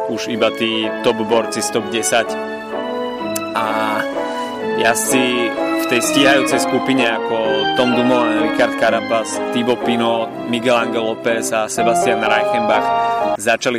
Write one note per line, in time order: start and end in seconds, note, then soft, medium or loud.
0.00 0.15 A2 soft
0.00 0.37 E3 soft
0.00 0.16 C4 soft
0.00 0.24 E4 soft
0.00 3.23 A4 soft
0.00 0.37 C5 soft
0.00 0.11 A5 medium
0.16 1.58 A2 soft
0.16 0.36 C4 soft
0.21 1.73 C#4 soft
0.25 1.75 E4 soft
0.30 1.78 C#5 soft
0.36 0.73 A1 medium
0.36 0.74 A2 medium
0.36 0.69 C#4 medium
0.36 0.69 C#5 medium
0.36 0.69 C#6 medium
0.71 0.83 B3 soft
0.71 0.83 B4 medium
0.71 0.84 B5 medium
0.83 1.19 E3 soft
0.83 0.99 A3 soft
0.83 1.30 A3 medium
0.83 1.19 C#4 soft
0.83 1.19 E4 soft
0.83 1.00 E4 soft
0.83 1.31 A4 medium
0.83 1.31 A5 medium
1.31 1.66 E3 soft
1.31 1.79 G#3 medium
1.31 1.47 A3 soft
1.31 1.66 C#4 medium
1.31 1.48 E4 soft
1.31 1.67 E4 soft
1.31 1.78 G#4 medium
1.31 1.79 G#5 medium
1.60 3.13 A2 soft
1.64 3.16 A3 soft
1.69 3.10 D4 soft
1.73 4.62 D5 soft
1.77 2.16 A1 medium
1.77 2.16 A2 medium
1.77 2.25 F#3 medium
1.77 2.24 F#4 medium
1.77 2.26 F#5 medium
2.26 2.42 A3 soft
2.26 2.61 A3 soft
2.26 2.73 A3 medium
2.26 2.61 D4 soft
2.26 2.43 D4 soft
2.26 2.62 D4 medium
2.26 2.62 F#4 soft
2.26 2.73 A4 medium
2.26 2.73 A5 medium
2.73 3.08 A3 medium
2.73 2.90 A3 soft
2.73 3.20 B3 medium
2.73 3.08 D4 medium
2.73 2.90 D4 soft
2.73 3.10 D4 medium
2.73 3.09 F#4 medium
2.73 3.20 B4 medium
2.73 3.20 B5 medium
3.02 4.55 G#2 soft
3.07 4.57 B3 soft
3.11 4.60 D4 soft
3.16 4.62 B4 soft
3.20 3.59 G#1 medium
3.20 3.58 G#2 medium
3.20 3.55 E4 medium
3.20 3.56 E5 medium
3.20 3.56 E6 medium
3.56 3.62 D4 medium
3.56 3.68 D5 medium
3.56 3.60 D6 medium
3.67 4.03 E3 soft
3.67 3.85 E3 soft
3.67 4.15 C#4 medium
3.67 4.03 D4 medium
3.67 3.85 D4 soft
3.67 4.04 E4 soft
3.67 4.04 B4 soft
3.67 4.15 C#5 medium
3.67 4.14 C#6 medium
4.15 4.50 E3 medium
4.15 4.32 E3 soft
4.15 4.63 B3 medium
4.15 4.50 D4 medium
4.15 4.32 D4 soft
4.15 4.51 E4 medium
4.15 4.62 B4 medium
4.15 4.51 B4 medium
4.15 4.62 B5 medium
4.44 5.97 A2 medium
4.48 5.99 A3 soft
4.52 5.88 C#4 soft
4.57 8.47 C#5 soft
4.62 5.00 A1 medium
4.62 5.00 A2 medium
4.62 5.10 A3 medium
4.62 5.09 A4 medium
4.62 5.09 A5 medium
5.09 5.45 E3 medium
5.09 5.27 E3 soft
5.09 5.56 C#4 medium
5.09 5.45 C#4 medium
5.09 5.26 C#4 medium
5.09 5.45 E4 medium
5.09 5.56 C#5 medium
5.09 5.45 C#5 medium
5.09 5.56 C#6 medium
5.56 5.91 E3 medium
5.56 5.73 E3 soft
5.56 5.92 C#4 medium
5.56 5.73 C#4 medium
5.56 6.03 E4 medium
5.56 5.93 E4 medium
5.56 5.93 C#5 medium
5.56 6.03 E5 medium
5.56 6.03 E6 medium
5.85 7.37 A#2 medium
5.89 7.29 C#4 soft
5.94 7.42 F4 soft
5.99 7.38 A#4 soft
6.03 6.41 A#1 medium
6.03 6.41 A#2 medium
6.03 6.38 D#4 medium
6.03 6.39 D#5 medium
6.03 6.39 D#6 loud
6.38 6.50 C#4 medium
6.38 6.52 C#5 medium
6.38 6.51 C#6 medium
6.49 6.68 F3 medium
6.49 6.86 A#3 medium
6.49 6.96 C4 medium
6.49 6.86 C#4 medium
6.49 6.67 C#4 medium
6.49 6.86 F4 medium
6.49 6.86 A#4 medium
6.49 6.78 C5 medium
6.49 6.98 C6 medium
6.97 7.14 F3 soft
6.97 7.45 A#3 medium
6.97 7.33 A#3 medium
6.97 7.14 C#4 medium
6.97 7.33 C#4 medium
6.97 7.34 F4 medium
6.97 7.44 A#4 medium
6.97 7.34 A#4 medium
6.97 7.45 A#5 medium
7.26 8.79 D#3 medium
7.30 8.81 C#4 soft
7.35 8.77 D#4 soft
7.40 8.86 A#4 soft
7.45 7.82 D#2 medium
7.45 7.79 G4 medium
7.45 7.81 G5 medium
7.45 7.80 G6 loud
7.80 7.86 F4 medium
7.80 7.87 F5 medium
7.80 7.93 F6 medium
7.92 8.08 D#3 medium
7.92 8.27 A#3 medium
7.92 8.27 C#4 medium
7.92 8.09 C#4 medium
7.92 8.39 D#4 medium
7.92 8.28 D#4 medium
7.92 8.28 A#4 medium
7.92 8.39 D#5 medium
7.92 8.40 D#6 medium
8.39 8.56 D#3 soft
8.39 8.74 A#3 medium
8.39 8.74 C#4 medium
8.39 8.55 C#4 medium
8.39 8.88 C#4 medium
8.39 8.75 D#4 medium
8.39 8.75 A#4 medium
8.39 8.86 C#5 medium
8.39 8.86 C#6 medium
8.69 9.75 G#2 soft
8.73 9.77 C4 soft
8.78 9.79 D#4 soft
8.82 9.22 C4 medium
8.82 9.82 G#4 soft
8.86 9.25 G#1 medium
8.86 9.24 G#2 medium
8.86 9.23 C5 medium
8.86 9.22 C6 medium
9.23 9.35 A#3 medium
9.23 9.28 A#4 medium
9.23 9.34 A#5 medium
9.34 9.51 D#3 soft
9.34 9.81 G#3 medium
9.34 9.70 C4 medium
9.34 9.51 C4 medium
9.34 9.70 D#4 medium
9.34 9.81 G#4 medium
9.34 9.70 G#4 medium
9.34 9.82 G#5 medium
9.63 10.23 A#2 soft
9.68 10.25 A#3 soft
9.72 10.28 C#4 soft
9.76 10.30 F4 soft
9.81 10.21 A#1 medium
9.81 10.20 A#2 medium
9.81 9.99 F3 soft
9.81 10.18 G3 medium
9.81 10.18 A#3 medium
9.81 9.98 C#4 soft
9.81 10.18 C#4 medium
9.81 10.19 C#4 medium
9.81 10.19 F4 medium
9.81 10.17 G4 medium
9.81 10.18 G5 medium
10.12 11.70 C3 soft
10.16 10.25 F3 soft
10.16 11.73 G3 soft
10.16 10.24 F4 medium
10.16 10.24 F5 medium
10.21 12.23 C4 soft
10.25 11.77 E4 soft
10.30 10.69 C2 soft
10.30 10.69 C3 medium
10.30 11.27 E3 medium
10.30 11.27 E4 medium
10.30 11.27 E5 medium
10.80 11.17 G3 soft
10.80 10.96 G3 soft
10.80 10.96 C4 soft
10.80 11.17 C4 soft
10.80 11.17 E4 medium
11.29 11.65 G3 soft
11.29 11.45 G3 soft
11.29 11.65 C4 soft
11.29 11.45 C4 soft
11.29 11.66 E4 medium
11.77 12.15 F1 medium
11.77 13.22 F2 medium
11.77 12.16 F2 medium
11.77 12.00 F3 medium
11.77 11.87 F5 medium
11.93 13.23 C3 soft
12.02 12.13 G3 medium
12.02 12.25 G5 medium
12.09 13.03 G#3 soft
12.25 12.75 G#3 medium
12.25 12.87 C4 soft
12.25 12.61 C4 medium
12.25 12.61 G#4 medium
12.25 12.61 F5 soft
12.25 12.74 G#5 medium
12.40 12.71 F4 medium
12.57 13.36 G#4 soft
12.72 13.20 A#3 medium
12.72 13.09 C4 medium
12.72 13.36 F4 medium
12.72 13.09 G#4 medium
12.72 13.09 F5 medium
12.72 13.22 A#5 medium
12.88 13.36 C4 soft
13.04 13.35 G#3 soft
13.20 13.36 G#1 medium
13.20 13.36 G#2 medium
13.20 13.36 G#3 medium
13.20 13.36 G#5 medium